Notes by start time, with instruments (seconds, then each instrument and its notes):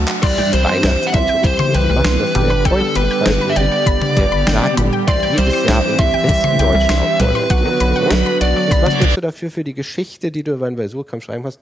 Already playing: analog polysynth F#3 A3 D4 F#4
0.08 synth arpeggio sound F#5, clap
0.23 analog synth bass C2, analog polysynth G3 C4 E4 G4, analog synth pad C4, lead electric guitar D5, synth arpeggio sound C6, kick, closed hi-hat, crash
0.38 synth arpeggio sound G5
0.53 analog synth bass C2, synth arpeggio sound G3, lead electric guitar C5, closed hi-hat
0.68 synth arpeggio sound C6
0.83 analog synth bass C2, snare, closed hi-hat
1.07 lead electric guitar F#5
1.14 analog synth bass C2, lead electric guitar E5, synth arpeggio sound C6, kick, closed hi-hat
1.29 synth arpeggio sound G5
1.44 analog synth bass C2, lead electric guitar C5, kick, closed hi-hat
1.59 synth arpeggio sound C6, mid tom
1.74 analog synth bass C2, lead electric guitar B4, synth arpeggio sound G5, closed hi-hat
1.90 analog synth bass C2, synth arpeggio sound G3
2.04 analog synth bass C2, synth arpeggio sound C6, snare, closed hi-hat
2.35 analog synth bass G1, analog synth pad D3 B3, synth arpeggio sound G3, analog polysynth G3 B3 D4 G4, closed hi-hat, mid tom
2.50 synth arpeggio sound B5
2.65 lead electric guitar A4, synth arpeggio sound G5, kick, closed hi-hat
2.80 synth arpeggio sound G3
2.95 analog synth bass G1, lead electric guitar B4, synth arpeggio sound B5, closed hi-hat
3.11 synth arpeggio sound G5
3.26 analog synth bass G1, synth arpeggio sound G3, snare, closed hi-hat
3.41 synth arpeggio sound B5
3.50 lead electric guitar E5
3.56 analog synth bass G1, lead electric guitar D5, synth arpeggio sound G5, closed hi-hat
3.71 synth arpeggio sound G3
3.86 analog synth bass G1, synth arpeggio sound B5, kick, closed hi-hat
4.02 mid tom
4.17 analog synth bass G1, synth arpeggio sound G3, kick, closed hi-hat
4.32 analog synth bass G1, synth arpeggio sound B5
4.47 analog synth bass G1, synth arpeggio sound G5, snare, closed hi-hat
4.62 synth arpeggio sound G3
4.77 analog synth bass G1, synth arpeggio sound B5, closed hi-hat, mid tom
4.93 synth arpeggio sound G5
5.08 analog synth bass C2, analog synth pad E3 C4, analog polysynth G3 C4 E4 G4, lead electric guitar D5, synth arpeggio sound C6, kick, closed hi-hat
5.23 synth arpeggio sound G5
5.38 analog synth bass C2, synth arpeggio sound G3, lead electric guitar C5, closed hi-hat
5.53 synth arpeggio sound C6
5.68 analog synth bass C2, snare, closed hi-hat
5.99 analog synth bass C2, lead electric guitar E5, synth arpeggio sound C6, kick, closed hi-hat
6.14 synth arpeggio sound G5
6.29 analog synth bass C2, kick, closed hi-hat
6.44 synth arpeggio sound C6, mid tom
6.59 analog synth bass C2, synth arpeggio sound G5, closed hi-hat
6.74 analog synth bass C2, synth arpeggio sound G3
6.89 analog synth bass C2, synth arpeggio sound C6, snare, closed hi-hat
7.20 analog synth bass C2, synth arpeggio sound G3, lead electric guitar B4, closed hi-hat, mid tom
7.35 synth arpeggio sound C6
7.50 analog synth bass B1, analog synth pad D3 F#3 B3 F#4, analog polysynth F#3 B3 D4 F#4, synth arpeggio sound F#5, kick, closed hi-hat
7.65 synth arpeggio sound F#3
7.80 analog synth bass B1, synth arpeggio sound B5, closed hi-hat
7.96 synth arpeggio sound F#5
8.10 analog synth bass B1, synth arpeggio sound F#3, snare, closed hi-hat
8.26 synth arpeggio sound B5
8.41 analog synth bass B1, lead electric guitar D5, synth arpeggio sound F#5, closed hi-hat
8.56 synth arpeggio sound F#3
8.71 analog synth bass B1, synth arpeggio sound B5, kick, closed hi-hat, reverse cymbal
8.86 mid tom
9.02 analog synth bass B1, synth arpeggio sound F#3, kick, closed hi-hat